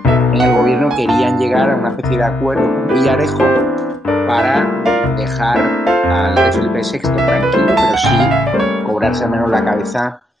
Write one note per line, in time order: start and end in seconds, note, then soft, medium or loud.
0.05 0.48 B1 medium
0.05 0.49 B2 medium
0.05 1.02 A4 medium
0.05 0.15 E5 medium
0.40 0.91 F#5 loud
0.55 0.90 A3 soft
0.55 0.90 B3 soft
0.55 0.90 C#4 soft
0.55 0.91 D4 soft
0.91 0.96 G#5 medium
1.05 1.48 G2 medium
1.05 2.02 F5 medium
1.05 1.86 A5 medium
1.53 1.89 F3 soft
1.53 1.89 G3 soft
1.53 1.89 A3 soft
1.53 1.89 B3 soft
1.53 1.89 E4 medium
2.03 2.47 C2 medium
2.55 2.89 E3 soft
2.55 2.88 A3 soft
2.55 2.88 B3 soft
2.55 2.90 C4 soft
2.55 2.90 D4 medium
2.55 2.88 A4 medium
2.89 3.35 B3 medium
2.89 3.35 E4 medium
2.89 3.35 G4 medium
2.89 3.35 B4 medium
3.05 3.48 G1 medium
3.40 3.54 C4 medium
3.40 3.55 E4 medium
3.40 3.55 G4 medium
3.40 3.55 C5 medium
3.55 3.89 E3 soft
3.55 3.89 B3 soft
3.55 3.90 C4 soft
3.55 3.90 D4 medium
4.05 4.47 G2 medium
4.05 4.38 D4 medium
4.05 4.38 A4 medium
4.05 4.38 A#4 medium
4.05 4.38 D5 medium
4.38 4.83 E4 medium
4.38 4.84 E5 medium
4.53 4.88 G3 soft
4.53 4.88 A3 soft
4.53 4.89 A#3 soft
4.53 4.84 F4 medium
4.86 5.03 F4 medium
4.86 5.03 A#4 medium
4.86 5.03 D5 medium
4.86 5.02 F5 medium
5.03 5.47 C2 medium
5.54 5.88 A3 soft
5.54 5.88 A#3 soft
5.54 5.89 C4 soft
5.54 5.89 D4 soft
5.54 5.88 E4 medium
5.54 5.86 A#4 medium
5.54 5.85 C5 medium
5.54 5.87 E5 medium
5.87 6.33 F4 medium
5.87 6.33 A4 medium
5.87 6.33 C5 medium
5.87 6.33 F5 medium
6.03 6.46 F2 medium
6.36 6.46 G4 medium
6.36 6.47 C5 medium
6.36 6.47 E5 medium
6.36 6.47 G5 medium
6.54 6.88 F3 soft
6.54 6.88 G3 soft
6.54 6.88 A3 soft
6.54 6.88 E4 medium
7.04 7.47 C2 medium
7.04 7.46 E3 medium
7.18 7.35 E5 medium
7.28 7.40 D5 medium
7.43 7.52 B4 medium
7.53 7.88 F3 soft
7.53 7.88 G3 soft
7.53 7.88 A3 soft
7.53 7.88 E4 medium
7.53 7.69 C5 medium
7.68 7.84 E5 medium
7.77 7.89 A5 loud
7.94 8.02 F#5 medium
8.03 8.46 A1 medium
8.03 8.46 C#3 medium
8.03 8.20 G5 medium
8.20 8.35 F5 medium
8.31 8.41 E5 medium
8.47 8.53 D5 medium
8.53 8.87 G3 soft
8.53 8.87 A3 soft
8.53 8.88 A#3 soft
8.53 8.88 C#4 medium
8.53 8.57 C5 medium
8.60 8.77 C#5 medium
9.02 9.45 E1 medium
9.02 9.45 E2 medium
9.52 9.86 G3 medium
9.52 9.87 A3 soft
9.52 9.87 A#3 soft
9.52 9.87 C#4 soft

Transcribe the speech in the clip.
en el gobierno querían llegar a una especie de acuerdo con Villarejo para mm, dejar al rey Felipe VI tranquilo, pero sí cobrarse al menos la cabeza